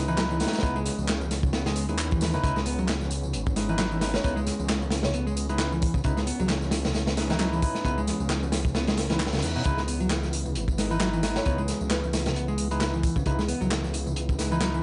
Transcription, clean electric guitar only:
0.08 E3
0.18 F#3
0.31 E3
0.63 B3
0.76 G#3
1.54 B3
1.66 G#3
1.89 G#3
2.12 E3
2.34 C#3
2.44 C#3
2.56 G#3
2.66 B3
2.79 F#3
3.56 G#3
3.69 E3
3.79 F#3
3.91 E3
4.24 B3
4.36 G#3
5.14 B3
5.27 G#3
5.49 G#3
5.72 E3
5.94 C#3
6.04 C#3
6.17 G#3
6.27 B3
6.40 F#3
7.17 G#3
7.30 E3
7.39 F#3
7.52 E3
7.85 B3
7.98 G#3
8.75 B3
8.88 G#3
9.11 E3
9.33 C#3
9.56 B2
9.65 C#3
9.78 G#3
9.88 B3
10.00 F#3
10.78 G#3
10.91 E3
11.00 F#3
11.13 E3
11.46 B3
11.58 G#3
12.36 B3
12.48 G#3
12.71 G#3
12.94 E3
13.16 C#3
13.26 C#3
13.39 G#3
13.48 B3
13.61 F#3
14.39 G#3
14.51 E3
14.61 F#3
14.74 E3

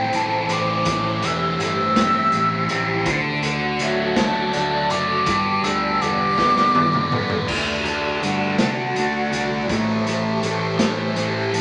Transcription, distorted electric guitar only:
Already playing: A2 E3 A3 C4
0.14 E3
0.52 C4
0.87 A2
1.24 E3
1.60 A3
1.97 C4
2.34 E3
2.70 C4
3.08 D3
3.43 D3
3.81 F#3
4.16 A3
4.54 D3
4.91 A3
5.27 G2
5.64 D3
6.01 G3
6.38 B3
6.73 D3
7.12 B3
7.47 D3 A3 D4
7.84 A3 D4
8.21 D3 A3 D4
8.58 A3 D4
8.95 D3 A3 D4
9.31 A3 D4
9.67 A2 E3
9.71 A3
10.04 E3 A3
10.41 A2 E3 A3
10.78 E3 A3
11.14 A2 E3 A3
11.51 E3 A3

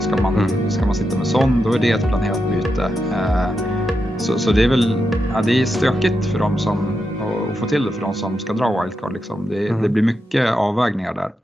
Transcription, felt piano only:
Already playing: F#3 A#3 D#4 F#4
0.18 F#3
0.49 A#3
0.79 F#3
1.10 A#3
1.72 D#4
2.04 F#4
2.34 F#3
2.65 A#3
2.96 D#4
3.58 F#4
3.88 F#3
4.19 A#3
4.51 F#3
4.82 A#3
5.43 D#4
5.75 F#3

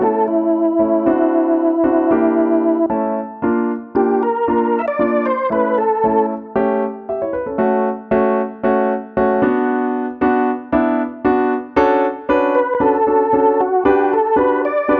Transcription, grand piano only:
0.01 A3 C#4 E4
0.79 A3 C#4 E4
1.06 C4 D4 F#4
1.84 C4 D4 F#4
2.11 A#3 D4 G4
2.90 A3 C#4 E4 A5
3.42 A#3 D4 F4
3.95 A#3 D4 F4
4.48 A#3 D4 F4
4.99 A#3 D4 F4
5.50 A3 C#4 E4
6.04 A3 C#4 E4
6.55 A3 C#4 G4
7.09 G4 E5
7.22 E4 C#5
7.33 B4
7.46 C#4 A4
7.58 A3 C#4 F#4
8.11 A3 C#4 F#4
8.63 A3 C#4 F#4
9.17 A3 C#4 F#4
9.42 B3 D4 F#4
10.21 B3 D4 F#4
10.72 B3 D4 E4
11.25 B3 D4 F#4
11.76 C#4 D4 F#4 A4
12.29 C#4 D4 F#4 B4
12.80 C#4 D4 F#4 B4
13.07 C#4 D4 F#4 A4
13.33 C#4 D4 F#4 A4
13.85 D4 F#4 G4 B4
14.36 D4 F#4 G4 B4
14.88 D4 F#4 G4 B4

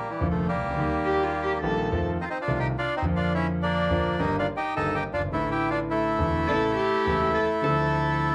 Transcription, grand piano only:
0.20 F1 F2 D3 F3 A#3 F4
0.57 C2
0.63 C#2
0.71 D2
0.76 D#2 D#3 G3 A#3
0.80 G4
1.63 A#1 A#2 D#3 G3 A#3 G4
1.91 F2 D#3 F3 A3 C4 F4
2.47 C2 C3 D#3 A3 C4 F4
3.02 F2 D3 F3 A#3
3.06 F4
3.90 F2 D3 F3 A#3 F4
4.19 G1 G2 D#3 G3 A#3 G4
4.76 G1 G2 D#3 G3 A#3 G4
5.13 F#1
5.20 G1
5.26 G#1
5.31 A1 A2 D3 E3 A3
5.35 E4
6.19 E1 E2 D3 E3 A3 E4
6.48 A1 A2 C#3 E3 A3 E4
7.06 E1 E2 C#3 E3 A3 E4
7.62 D2 D3 F3 A3
7.66 D4

